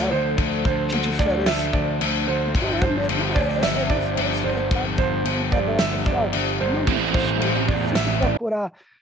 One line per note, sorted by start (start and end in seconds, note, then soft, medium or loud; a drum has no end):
0.00 2.51 F3 medium
0.00 6.84 D4 medium
0.00 2.51 A4 medium
0.00 6.84 C5 medium
0.00 0.11 D5 medium
0.11 0.36 D2 medium
0.11 0.38 C5 medium
0.38 0.63 D2 loud
0.38 kick loud
0.38 crash medium
0.65 0.90 D2 loud
0.65 1.20 C5 medium
0.65 kick medium
0.92 1.17 D2 loud
0.92 crash medium
1.19 1.45 D2 loud
1.19 1.46 D5 medium
1.19 kick medium
1.46 1.71 D2 loud
1.46 1.74 E5 medium
1.46 snare loud
1.46 crash medium
1.73 1.98 D2 loud
1.73 2.27 D5 medium
1.73 kick medium
2.01 2.26 D2 loud
2.01 crash medium
2.27 2.53 D2 loud
2.27 2.55 C5 medium
2.54 2.80 G1 loud
2.54 6.83 F3 medium
2.54 8.38 G4 medium
2.54 kick loud
2.54 crash medium
2.82 3.06 G1 loud
2.82 3.36 C5 medium
2.82 kick loud
3.09 3.34 G1 loud
3.09 crash medium
3.35 3.61 D2 medium
3.35 3.63 D5 medium
3.35 kick medium
3.62 3.88 G1 loud
3.62 3.90 E5 medium
3.62 snare loud
3.62 crash medium
3.90 4.15 G1 medium
3.90 4.44 D5 medium
3.90 kick medium
4.17 4.42 G1 loud
4.17 crash medium
4.44 4.69 G1 loud
4.44 4.71 C5 medium
4.71 4.96 G1 loud
4.71 kick loud
4.71 crash medium
4.98 5.23 G1 medium
4.98 5.52 C5 medium
4.98 kick loud
5.25 5.50 G1 medium
5.25 crash medium
5.52 5.77 G1 loud
5.52 5.79 D5 medium
5.52 kick medium
5.79 6.05 G1 loud
5.79 6.06 E5 loud
5.79 snare loud
5.79 crash medium
6.06 6.31 G1 medium
6.06 6.60 D5 medium
6.06 kick medium
6.33 6.59 G1 loud
6.33 crash medium
6.61 6.86 G1 medium
6.61 6.88 C5 medium
6.87 7.12 A1 medium
6.87 8.38 A2 medium
6.87 8.38 E3 loud
6.87 8.38 A3 medium
6.87 8.38 A3 loud
6.87 8.38 C4 loud
6.87 8.38 E4 loud
6.87 8.38 C5 loud
6.87 kick loud
6.87 crash medium
7.14 7.39 A1 medium
7.14 7.69 C5 medium
7.14 kick loud
7.42 7.67 A1 loud
7.42 crash medium
7.68 7.93 E2 loud
7.68 7.96 D5 medium
7.68 kick medium
7.95 8.21 A1 loud
7.95 8.23 E5 loud
7.95 snare loud
7.95 crash medium
8.22 8.38 A1 medium
8.22 8.38 D5 medium
8.22 kick medium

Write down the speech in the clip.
Olha, que diferença. Então é mesmo, é, é, é isso, é esse recado que eu tenho para dar ao pessoal. Não desistir nunca, sempre procurar